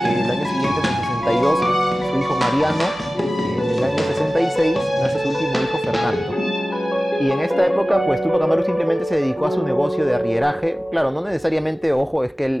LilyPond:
<<
  \new Staff \with { instrumentName = "Violin section" } { \time 4/4 \key fis \minor \tempo 4 = 153 a''4 gis''2 eis''8 gis''8 | fis''4 d''2. | b''4 a''2 fis''8 a''8 | gis''4 a''2 gis''8 fis''8 |
a''4 gis''2 eis''8 gis''8 | fis''4 d''2. | cis''2. r4 | r1 | }
  \new Staff \with { instrumentName = "Synth pluck" } { \time 4/4 \key fis \minor gis''4 b''8 cis'''8 gis''8 cis'''8 b''8 cis'''8 | d'''4 b''8 cis'''8 b''8 a''4. | gis'4 b'8 cis''8 a'8 cis''8 a'8 b'8 | cis''4 a'8 b'8 a'8 a'4 gis'8 |
gis'4 b'8 cis''8 gis'8 cis''8 b'8 cis''8 | d''4 b'8 cis''8 b'8 a'4. | a'2. r4 | r1 | }
  \new Staff \with { instrumentName = "Grand piano" } { \time 4/4 \key fis \minor <fis gis cis' eis'>2. <fis cis' eis' b'>4 | <fis fis' b' d''>1 | <fis a cis' fis'>1~ | <fis a cis' fis'>1 |
<fis gis cis' eis'>2. <fis cis' eis' b'>4 | <fis fis' b' d''>1 | <fis fis' a'>1~ | <fis fis' a'>1 | }
  \new Staff \with { instrumentName = "808-style bass" } { \clef bass \time 4/4 \key fis \minor fis,,8 fis,,8 fis,,8 fis,4 fis,,4 r8 | fis,,8. fis,,4. fis,8 a,,8. fis,,8 | fis,,8 fis,8 a,,8 fis,4 fis,,4 r8 | fis,,8 cis16 fis,,4 eis,,8 fis,,8 fis,,8. fis,,8 |
r1 | r1 | r1 | r1 | }
  \new DrumStaff \with { instrumentName = "Drums" } \drummode { \time 4/4 <hh bd>16 hh16 <hh bd>16 hh16 hh32 hh32 hh32 hh32 <hh bd>16 hh16 <hc sn>16 hh16 <hh bd>16 hh16 \tuplet 3/2 { hh16 hh16 hh16 hh16 r16 r16 } | <hh bd>16 hh16 hh16 <hh bd>16 hh8 hho16 hh16 <hc sn>16 hh16 hh32 hh32 <hh bd>32 hh32 \tuplet 3/2 { <hc sn>16 hh16 hh16 <hh bd>16 r16 r16 } | <hh bd>16 hh16 <hh bd>16 hh16 hh32 hh32 hh32 hh32 <hh bd>16 hh16 <hc sn>16 hh16 <hh bd>16 hh16 \tuplet 3/2 { hh16 hh16 hh16 hh16 r16 r16 } | <hh bd>16 hh16 hh16 <hh bd>16 hh32 hh32 hh32 hh32 hh16 hh16 <hc sn>16 hh16 hh16 <hh bd>16 \tuplet 3/2 { <hc sn>16 hh16 hh16 <hh bd>16 r16 r16 } |
r4 r4 r4 r4 | r4 r4 r4 r4 | r4 r4 r4 r4 | r4 r4 r4 r4 | }
>>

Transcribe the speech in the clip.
el año siguiente, en el 62, su hijo Mariano, en el año 66 nace su último hijo Fernando. Y en esta época, pues Tupac Amaru simplemente se dedicó a su negocio de arrieraje. Claro, no necesariamente, ojo, es que él,